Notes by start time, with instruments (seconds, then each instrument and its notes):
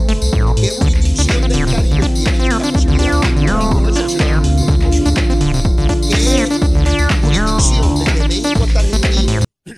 Already playing: analog synth pad A3 A4 C5
0.09 sub bass G1, acid bass A3, open hi-hat
0.22 sub bass C2, tambourine
0.33 acid bass A2, kick, tambourine
0.46 acid bass B2, tambourine
0.57 sub bass A2, open hi-hat
0.70 tambourine
0.81 sub bass D2, analog synth pad D3 C4 F4, acid bass D3, kick, tambourine
0.94 clap, tambourine
1.05 open hi-hat
1.18 sub bass D2, acid bass D4, tambourine
1.29 kick, clap, tambourine
1.42 acid bass C4, tambourine
1.54 sub bass D1, acid bass D3, open hi-hat
1.67 acid bass C3, tambourine
1.78 kick, tambourine
1.91 sub bass C2, acid bass D3, tambourine
2.02 acid bass D4, kick, open hi-hat
2.15 tambourine
2.26 kick, clap, tambourine
2.39 acid bass C4, tambourine
2.50 acid bass A3, open hi-hat
2.63 acid bass D4, tambourine
2.74 sub bass D2, acid bass D4, kick, tambourine
2.88 acid bass D3, tambourine
2.99 acid bass D4, open hi-hat
3.12 sub bass D2, tambourine
3.23 acid bass E3, kick, clap, tambourine
3.36 acid bass D3, tambourine
3.47 sub bass D1, acid bass A3, open hi-hat
3.61 tambourine
3.71 acid bass C3, kick, tambourine
3.84 tambourine
3.96 acid bass D4, open hi-hat
4.08 tambourine
4.20 acid bass D3, kick, clap, tambourine
4.33 acid bass E3, tambourine
4.44 sub bass D2, open hi-hat
4.57 tambourine
4.68 sub bass D2, acid bass D3, analog synth pad D4, kick, tambourine
4.81 clap, tambourine
4.92 open hi-hat
5.06 sub bass D2, acid bass D4, tambourine
5.16 kick, clap, tambourine
5.30 acid bass C4, tambourine
5.41 sub bass D1, acid bass D3, open hi-hat
5.54 acid bass C3, tambourine
5.65 kick, tambourine
5.77 sub bass C2, acid bass D3, tambourine
5.89 acid bass D4, kick, open hi-hat
6.02 tambourine
6.13 kick, clap
6.26 acid bass C4, tambourine
6.38 acid bass A3, open hi-hat
6.50 acid bass D4, tambourine
6.62 sub bass D2, acid bass D4, kick, tambourine
6.75 acid bass D3, tambourine
6.86 acid bass D4, clap, open hi-hat
6.99 sub bass D2, tambourine
7.10 acid bass E3, kick, clap, tambourine
7.23 acid bass D3, tambourine
7.34 sub bass D1, acid bass A3, open hi-hat
7.47 tambourine
7.58 acid bass C3, kick, tambourine
7.72 tambourine
7.83 acid bass D2, sub bass D2, open hi-hat
7.96 tambourine
8.07 acid bass D3, kick, clap, tambourine
8.20 acid bass D4, tambourine
8.31 open hi-hat
8.44 acid bass D4, tambourine
8.55 sub bass A1, acid bass A2, analog synth pad A3 G4 C5, kick, tambourine, crash
8.69 clap, tambourine
8.79 open hi-hat
8.93 sub bass A1, acid bass A3, tambourine
9.04 kick, clap, tambourine
9.17 acid bass G3, tambourine
9.28 sub bass A2, acid bass A2, open hi-hat
9.41 acid bass G2, tambourine